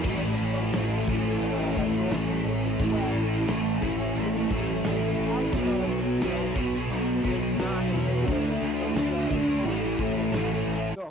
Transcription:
<<
  \new Staff \with { instrumentName = "Distorted electric guitar" } { \clef bass \time 4/4 \key b \dorian \tempo 4 = 88 <a, e a>4 <a, e a>8 <e a>4 <e a>8 <a, e a>4 | <a, e a>4 <a, e a>8 <e a>4 <e a>8 <a, e a>4 | <b, fis b>4 <b, fis b>8 <fis b>4 <fis b>8 <b, fis b>4 | <d a d'>4 <d a d'>8 <a d'>8 <a, e a>8 <e a>8 <a, e a>4 | }
  \new Staff \with { instrumentName = "Fingered electric bass" } { \clef bass \time 4/4 \key b \dorian a,,8 a,,8 a,,8 a,,8 a,,8 a,,8 a,,8 a,,8 | a,,8 a,,8 a,,8 a,,8 a,,8 a,,8 a,,8 a,,8 | b,,8 b,,8 b,,8 b,,8 b,,8 b,,8 b,,8 e,8 | d,8 d,8 d,8 d,8 a,,8 a,,8 a,,8 a,,8 | }
  \new DrumStaff \with { instrumentName = "Drums" } \drummode { \time 4/4 <cymc bd>4 <cymc sn>8 bd8 cymc16 sn16 bd8 <cymc sn>4 | <cymc bd>4 <cymc sn>8 bd8 cymc16 sn16 bd8 <cymc sn>4 | <cymc bd>4 <cymc sn>8 bd16 sn16 cymc16 sn16 bd8 <cymc sn>4 | <cymc bd>4 <cymc sn>8 bd16 sn16 cymc16 sn16 bd8 <cymc sn>4 | }
>>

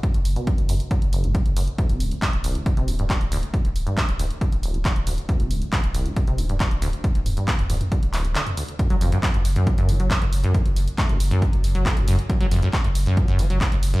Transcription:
<<
  \new Staff \with { instrumentName = "Acid bass" } { \clef bass \time 4/4 \key fis \minor \tempo 4 = 137 r8. b,16 eis16 r16 fis,16 r16 fis16 r16 fis,,16 a,16 fis,16 r16 fis,16 r16 | d,16 bis,16 bis,,16 d,16 d,16 r16 bis,,16 d,16 d,16 bis,16 bis,,16 g,16 d,16 r16 d,16 r16 | r8. g,16 bis,16 r16 d,16 r16 d16 r16 d,,16 f,16 d16 r16 d,16 r16 | d,16 bis,16 bis,,16 d,16 d,16 r16 bis,,16 d,16 d,16 bis,16 bis,,16 g,16 d,16 r16 d,16 r16 |
r8. g,16 bis,16 r16 d,16 r16 d16 r16 d,,16 f,16 d16 r16 d,16 r16 | fis,16 fis16 eis,16 fis,16 r16 fis,16 r16 fis,16 fis16 fis,16 fis16 fis16 r16 fis,16 r16 fis,16 | fis16 r8. a16 eis,16 r16 fis,16 eis,16 r8 fis16 a16 eis,16 fis,16 r16 | fis,16 fis16 eis,16 fis,16 r16 fis,16 r16 fis,16 fis16 fis,16 fis16 fis16 r16 fis,16 r16 fis,16 | }
  \new Staff \with { instrumentName = "Sub bass" } { \clef bass \time 4/4 \key fis \minor r16 fis,,16 fis,,16 r8 fis,,16 fis,,16 r8 fis,,16 fis,,16 fis,,16 r16 fis,,16 fis,,16 r16 | r16 d,,16 d,,16 r8 d,,16 d,,16 r8 d,,16 d,,16 d,,16 r16 d,,16 d,,16 r16 | r16 d,,16 d,,16 r8 d,,16 d,,16 r8 d,,16 d,,16 d,,16 r16 d,,16 d,,16 r16 | r16 d,,16 d,,16 r8 d,,16 d,,16 r8 d,,16 d,,16 d,,16 r16 d,,16 d,,16 r16 |
r16 d,,16 d,,16 r8 d,,16 d,,16 r8 d,,16 d,,16 d,,16 r4 | r16 fis,,16 fis,,16 r8 fis,,16 fis,,16 r8 fis,,16 fis,,16 fis,,16 r16 fis,,16 fis,,16 r16 | r16 fis,,16 fis,,16 r8 fis,,16 fis,,16 r8 fis,,16 fis,,16 fis,,16 r16 fis,,16 fis,,16 r16 | r16 fis,,16 fis,,16 r8 fis,,16 fis,,16 r8 fis,,16 fis,,16 fis,,16 r16 fis,,16 fis,,16 r16 | }
  \new DrumStaff \with { instrumentName = "Drums" } \drummode { \time 4/4 <hh bd>16 hh16 hho16 hh16 <hh bd>16 hh16 hho16 hh16 <hh bd>16 hh16 hho16 hh16 <hh bd>16 hh16 hho16 hh16 | <hh bd>16 hh16 hho16 hh16 <hc hh bd>16 hh16 hho16 hh16 <hh bd>16 hh16 hho16 hh16 <hc hh bd>16 hh16 hho16 hh16 | <hh bd>16 hh16 hho16 hh16 <hc hh bd>16 hh16 hho16 hh16 <hh bd>16 hh16 hho16 hh16 <hc hh bd>16 hh16 hho16 hh16 | <hh bd>16 hh16 hho16 hh16 <hc hh bd>16 hh16 hho16 hh16 <hh bd>16 hh16 hho16 hh16 <hc hh bd>16 hh16 hho16 hh16 |
<hh bd>16 hh16 <hho toml>16 hh16 <hc hh bd>16 <hh toml>16 <hho toml>16 <hh toml>16 <hh bd>16 hh16 <hc hho>16 hh16 <hc hh>16 <hh toml>16 hho16 hh16 | <hh bd>16 hh16 hho16 hh16 <hc hh bd>16 hh16 hho16 hh16 <hh bd>16 hh16 hho16 hh16 <hc hh bd>16 hh16 hho16 hh16 | <hh bd>16 hh16 hho16 hh16 <hc hh bd>16 hh16 hho16 hh16 <hh bd>16 hh16 hho16 hh16 <hc hh bd>16 hh16 hho16 hh16 | <hh bd>16 hh16 hho16 hh16 <hc hh bd>16 hh16 hho16 hh16 <hh bd>16 hh16 hho16 hh16 <hc hh bd>16 hh16 hho16 hh16 | }
>>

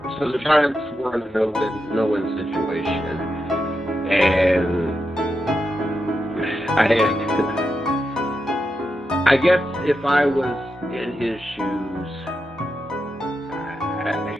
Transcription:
<<
  \new Staff \with { instrumentName = "Grand piano" } { \time 2/4 \key cis \minor \tempo 4 = 95 <cis'' gis'' cis'''>4 <e' cis'' e''>4 | <b' gis'' b''>4. <a' a''>8 | <gis' e'' gis''>4 <e' cis'' e''>4 | <b' gis'' b''>4. <a' a''>8 |
<gis' e'' gis''>4 r4 | \key e \major <b' gis'' b''>8 <cis'' cis'''>8 <b' gis'' b''>8 <dis'' dis'''>8 | <cis'' gis'' cis'''>8 <b' b''>8 <gis' eis'' gis''>4 | <dis'' a'' dis'''>8 <cis'' cis'''>8 <b' b''>8 <a' a''>8 |
<fis' b' fis''>4. <b' gis'' b''>8~ | <b' gis'' b''>8 <dis'' dis'''>8 <cis'' cis'''>8 <b' b''>8 | <a' a''>8 <b' b''>8 <cis'' gis'' cis'''>8 <b' fis'' b''>8 | }
  \new Staff \with { instrumentName = "Grand piano" } { \clef bass \time 2/4 \key cis \minor <cis, e cis' gis'>2 | cis,8 <gis cis' e'>8 <gis cis' e'>8 <gis cis' e'>8 | <e,, e,>8 <gis cis' e'>8 <gis cis'>8 <gis cis' e'>8 | <e,, e,>8 <gis b e'>8 <gis b e'>8 <gis b e'>8 |
<gis,, gis,>8 <gis b e'>8 <gis b e'>8 <gis b e'>8 | \key e \major <gis,, gis,>8 <gis b e'>8 <gis b e'>8 <gis b e'>8 | cis,8 <gis b eis'>8 <gis b eis'>8 <gis b eis'>8 | <fis,, fis,>8 <fis a fis'>8 a,,8 <fis cis' fis'>8 |
b,,8 <fis b e'>8 b,,8 <fis b dis'>8 | e,8 e8 b,8 gis8 | cis,8 e8 gis,8 gis8 | }
>>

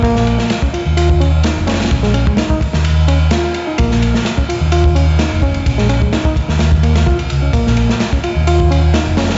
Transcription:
<<
  \new Staff \with { instrumentName = "Reed electric piano" } { \time 4/4 \key bes \minor \tempo 4 = 128 bes4 r16 des'16 f'16 r16 f'8 des'16 r16 ees'8 des'8~ | des'16 aes16 des'16 aes16 ees'16 ees'16 r4 des'16 r16 f'8. ees'16 | bes4 r16 des'16 f'16 r16 f'8 des'16 r16 ees'8 des'8~ | des'16 aes16 des'16 aes16 ees'16 ees'16 r4 bes16 r16 f'16 r8 des'16 |
bes4 r16 des'16 f'16 r16 f'8 des'16 r16 ees'8 des'8 | }
  \new Staff \with { instrumentName = "Fingered electric bass" } { \clef bass \time 4/4 \key bes \minor bes,,8. r4 ees,4~ ees,16 r16 f,,8. | bes,,8. r4 ees,4~ ees,16 r4 | bes,,8. r4 ees,4~ ees,16 r16 f,,8. | bes,,8. r4 ees,4~ ees,16 c,8 des,8 |
bes,,8. r4 ees,4~ ees,16 r16 f,,8. | }
  \new DrumStaff \with { instrumentName = "Drums" } \drummode { \time 4/4 <bd cymr>16 sn16 cymr16 sn16 <cymr sn>16 bd16 cymr8 cymr16 bd16 cymr8 <cymr sn>8 <cymr sn>32 <cymr sn>32 <cymr sn>32 <cymr sn>32 | <bd cymr>16 sn16 cymr16 bd16 <cymr sn>16 bd16 <bd cymr>16 sn16 cymr8 cymr8 <cymr sn>8 cymr8 | <bd cymr>16 sn16 cymr16 sn16 <cymr sn>16 bd16 cymr8 cymr16 bd16 cymr8 <cymr sn>8 <bd cymr>16 cymr16 | <bd cymr>16 sn16 cymr16 bd16 <cymr sn>16 bd16 <bd cymr>16 sn16 <cymr sn>16 bd16 cymr16 <cymr sn>16 bd16 cymr16 cymr8 |
<bd cymr>16 sn16 cymr16 sn16 <cymr sn>16 bd16 cymr8 cymr16 bd16 cymr8 <cymr sn>8 <cymr sn>32 <cymr sn>32 <cymr sn>16 | }
>>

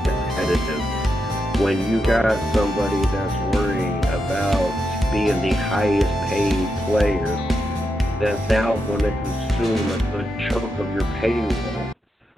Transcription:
<<
  \new Staff \with { instrumentName = "Violin" } { \time 4/4 \key f \lydian \tempo 4 = 121 a''8 c'''4 b''8 a''4 g''4 | b''8 a''2. r8 | f''4 a''4 a''8 f''8 g''8 a''8~ | a''2. r4 |
r1 | d'2 e'8 f'8 g'8 f'8 | }
  \new Staff \with { instrumentName = "Upright piano" } { \time 4/4 \key f \lydian <g' a' c'' ees''>1 | <g' a' c'' ees''>1 | <f a' c'' f''>1 | <f a' c'' e''>1 |
r1 | r1 | }
  \new Staff \with { instrumentName = "Clean electric guitar" } { \time 4/4 \key f \lydian <ees g'>8 a8 g'8 c'8 g'8 c'8 g'8 a8 | <ees g'>8 a8 g'8 c'8 g'8 c'8 g'8 a8 | <e c'>8 e8 c'8 a8 c'8 a8 c'8 e8 | <e c'>8 e8 c'8 a8 c'8 g16 a16 c'8 e8 |
<e c'>8 e8 a8 e8 c'8 e8 g16 a16 e8 | b8 d'8 b8 d'8 g'8 d'8 b8 d'8 | }
  \new Staff \with { instrumentName = "Clean electric guitar" } { \time 4/4 \key f \lydian <ees a c' g'>8. <a c' g'>4 <a c' g'>8. <ees a c' g'>8. <a c' g'>8. | <ees a c' g'>8. <a c' g'>4 <a c' g'>8. <ees a c' g'>8. <a c' g'>8. | <c a c'>8. <e a c'>4 <e a c'>8. <c e a c'>8. <e a c'>8. | <c a c'>8. <e a c'>4 <e a c'>8. <c e a c'>8. <e a c'>8. |
<c e a c'>8 <c e a c'>8. <f, c e a c'>8. <f, c e a c'>8 <c e a c'>8 <f, c e a c'>4 | <g, d g b d'>8. <g b d'>8. <d g b d'>4 <d g b d'>4 <d g b d'>8 | }
  \new Staff \with { instrumentName = "Picked electric bass" } { \clef bass \time 4/4 \key f \lydian c,8. d,8 r16 c,8 g,,8 a,,8 g,,8 b,,8 | c,8. ees,8 r16 c,8 g,,8 b,,8 c,8 c,8 | f,,8. g,,8 r16 f,,8 c,8 c,8 a,,8 g,,8 | f,,8. a,,8 r16 f,,8 c,8 d,8 e,8 e,8 |
f,,8. g,,8 r16 f,,8 c,8 c,8 a,,8 f,,8 | g,,8. a,,8 r16 g,,8 d,8 d,8 b,,8 c,8 | }
  \new DrumStaff \with { instrumentName = "Drums" } \drummode { \time 4/4 <hho hhp bd>8 <hho hhp>8 <hho hhp bd sn>8 <hho hhp>8 <hho hhp bd>8 <hho hhp>8 <hho hhp bd sn>8 <hho hhp>8 | <hho hhp bd>8 <hho hhp>8 <hho hhp bd sn>8 <hho hhp>8 <hho hhp bd>8 <hho hhp>8 <hho hhp bd sn>8 <hho hhp>8 | <hho hhp bd>8 <hho hhp>8 <bd sn>8 <hho hhp>8 <hho hhp bd>8 <hho hhp>8 <hho hhp bd sn>8 <hho hhp>8 | <hho hhp bd>8 <hho hhp>8 <hho hhp bd sn>8 <hho hhp>8 <hho hhp bd>8 <hho hhp>8 <hho hhp bd sn>8 <hho hhp>8 |
<hh bd>8 hho8 <hh bd sn>8 hho8 <hh bd>8 hho8 <bd sn>16 sn16 sn16 sn16 | <hh bd>4 <hh bd sn>4 <hh bd>4 <hh bd sn>4 | }
>>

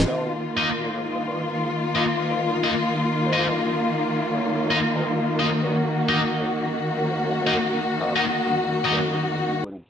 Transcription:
<<
  \new Staff \with { instrumentName = "Distorted electric guitar" } { \time 4/4 \key ees \minor \tempo 4 = 174 r4. <bes ees' ees''>8 r2 | r4. <bes ees' ees''>8 r4. <bes ees' ees''>8 | r4. <bes ees' ees''>8 r2 | r4. <bes ees' ees''>8 r4. <bes ees' ees''>8 |
r4. <bes ees' ees''>8 r2 | r4. <bes ees' ees''>8 r4. <bes ees' ees''>8 | r4. <bes ees' ees''>8 r2 | }
  \new Staff \with { instrumentName = "String section" } { \time 4/4 \key ees \minor << { f'1~ | f'1~ | f'1~ | f'1 |
ges'1~ | ges'1~ | ges'1 | } \\ { <ees bes>1~ | <ees bes>1~ | <ees bes>1~ | <ees bes>1~ |
<ees bes>1~ | <ees bes>1~ | <ees bes>1 | } >> }
  \new DrumStaff \with { instrumentName = "Drums" } \drummode { \time 4/4 cymc4 r4 r4 r4 | r4 r4 r4 r4 | r4 r4 r4 r4 | r4 r4 r4 r4 |
r4 r4 r4 r4 | r4 r4 r4 r4 | r4 r4 r4 r4 | }
>>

